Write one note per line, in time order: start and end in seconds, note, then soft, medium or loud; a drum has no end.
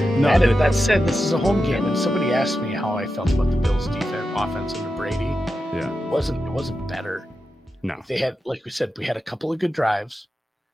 0.00 0.26 G#1 loud
0.00 0.22 G#3 medium
0.00 0.22 A#3 medium
0.00 0.36 A#3 loud
0.00 0.23 C4 medium
0.00 0.24 D#4 medium
0.00 0.25 G4 medium
0.32 0.86 G1 loud
0.32 0.81 G3 medium
0.32 0.81 A3 medium
0.32 0.73 B3 loud
0.32 0.82 B3 medium
0.32 kick loud
0.32 closed hi-hat medium
0.37 0.83 D4 medium
0.37 0.84 F#4 medium
0.71 1.46 G3 medium
0.71 shaker medium
0.93 1.06 F#1 medium
1.04 1.79 G3 medium
1.04 1.78 A3 medium
1.04 1.80 B3 medium
1.04 snare medium
1.09 1.81 D4 medium
1.09 1.83 E4 medium
1.09 finger snap medium
1.09 closed hi-hat medium
1.44 1.76 A1 medium
1.44 1.77 A3 medium
1.44 shaker medium
1.76 2.98 F#3 medium
1.76 2.99 A3 medium
1.76 1.82 C#4 medium
1.80 3.00 B3 medium
1.80 2.90 D4 medium
1.80 3.01 D4 medium
1.85 3.01 F#4 medium
3.24 3.79 E1 medium
3.24 4.21 E3 medium
3.24 4.22 G3 medium
3.24 4.23 B3 medium
3.24 kick loud
3.24 closed hi-hat medium
3.30 4.24 D4 medium
3.30 4.25 F#4 medium
3.64 3.89 B3 medium
3.64 kick medium
3.64 closed hi-hat medium
3.64 shaker soft
3.86 3.98 A1 medium
3.86 4.03 D4 medium
4.01 4.40 F#4 loud
4.01 finger snap medium
4.01 snare medium
4.01 closed hi-hat medium
4.37 4.69 G1 medium
4.37 8.40 E4 loud
4.37 shaker medium
4.74 closed hi-hat medium
4.97 muted upright bass stroke soft
5.11 5.43 F#1 loud
5.11 closed hi-hat soft
5.11 shaker soft
5.47 finger snap medium
5.47 snare loud
5.47 closed hi-hat medium
5.81 6.08 E3 medium
5.81 6.09 G3 medium
5.81 6.10 B3 medium
5.81 shaker soft
5.86 6.11 D4 medium
5.86 6.12 A4 medium
6.17 6.72 E1 loud
6.17 7.14 E3 medium
6.17 7.15 G3 medium
6.17 7.16 B3 medium
6.17 kick loud
6.17 closed hi-hat medium
6.23 7.17 D4 medium
6.23 7.18 F#4 medium
6.58 closed hi-hat medium
6.79 6.91 G1 medium
6.94 finger snap medium
6.94 snare medium
6.94 closed hi-hat soft
7.30 7.62 F#1 medium
7.67 kick medium
7.67 closed hi-hat medium
7.89 muted upright bass stroke soft
8.03 8.35 A1 medium
8.03 closed hi-hat soft
8.41 finger snap medium
8.41 snare loud
8.41 closed hi-hat medium
8.73 9.08 F1 medium
8.73 9.00 E3 medium
8.73 9.01 G3 medium
8.73 9.02 B3 medium
8.78 9.03 D4 medium
8.78 9.04 G4 medium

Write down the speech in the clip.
No, And that, that said, this is a home game, and somebody asked me how I felt about the Bills' defense offense under Brady. yeah. It wasn't it wasn't better. No. They had, like we said, we had a couple of good drives,